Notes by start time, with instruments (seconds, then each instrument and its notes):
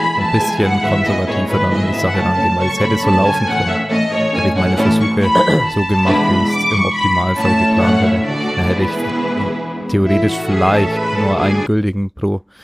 Already playing: violin section B5
0.17 double bass section E1, cello section E2, viola section G#3 E4, violin section G#4 B4 A5
0.39 double bass section E1, cello section E2, viola section G#3 E4, violin section G#4 B4 G#5
0.60 double bass section E1, cello section E2, viola section G#3 E4, violin section G#4 B4 F#5
0.83 double bass section G#1, cello section G#2, viola section B3 E4, violin section G#4 B4 E5
1.05 double bass section G#1, cello section G#2, viola section B3 E4, violin section G#4 B4 D#5
1.26 double bass section G#1, cello section G#2, viola section B3 E4, violin section G#4 B4 C#5
1.48 double bass section G#1, cello section G#2, viola section B3 E4, violin section G#4 B4
1.70 double bass section G#1, cello section G#2, viola section B3 E4, violin section G#4 B4 D#5
1.82 violin section E5
1.92 double bass section G#1, cello section G#2, viola section B3 E4, violin section G#4 B4
2.05 violin section F#5
2.14 double bass section F#1, cello section F#2, viola section A3 C#4, violin section A4 C#5 A5
2.36 double bass section F#1, cello section F#2, viola section A3 C#4, violin section A4 C#5
2.58 double bass section F#1, cello section F#2, viola section A3 C#4, violin section A4 C#5 C#6
2.80 double bass section F#1, cello section F#2, viola section A3 C#4, violin section A4 C#5 B5
3.02 double bass section F#1, cello section F#2, viola section A3 C#4, violin section A4 C#5 A5
3.24 double bass section F#1, cello section F#2, viola section A3 C#4, violin section A4 C#5 G#5
3.45 double bass section A1, cello section A2, viola section A3 C#4, violin section A4 C#5 F#5
3.67 double bass section A1, cello section A2, viola section A3 C#4, violin section A4 C#5 E5
3.89 double bass section A1, cello section A2, viola section A3 C#4, violin section A4 C#5 D#5
4.11 double bass section A1, cello section A2, viola section A3 C#4, violin section A4 C#5
4.33 double bass section A1, cello section A2, viola section A3 C#4, violin section A4 C#5 G#5
4.54 double bass section A1, cello section A2, viola section A3 C#4, violin section A4 C#5 F#5
4.77 double bass section A1, cello section A2, viola section A3 C#4, violin section E4 C#5 A5
4.99 violin section C#6
5.22 violin section B5
5.64 violin section A5
6.06 double bass section E1, cello section E2, viola section G#3 D4, violin section E4 B4 B5
6.50 violin section D6
6.71 violin section C#6
6.93 violin section B5
7.36 double bass section A1, cello section A2, viola section A3 C#4, violin section E4 C#5 A5
7.79 violin section F#5
8.03 violin section E5
8.25 double bass section D2, cello section D2, viola section A3 D4, violin section F#4 A4 D5
8.70 double bass section E1, cello section E2, viola section E3 B3, violin section E4 G#4 B4
10.05 double bass section A1, viola section C#4 A4, cello section E4, violin section E5
10.27 cello section F#4, violin section F#5
10.50 cello section G#4, violin section G#5
10.72 cello section A4, violin section A5
10.93 viola section G#4, cello section B4, violin section B5
11.16 cello section A4, violin section A5
11.38 double bass section D2, viola section D4 F#4, cello section G#4, violin section D5 G#5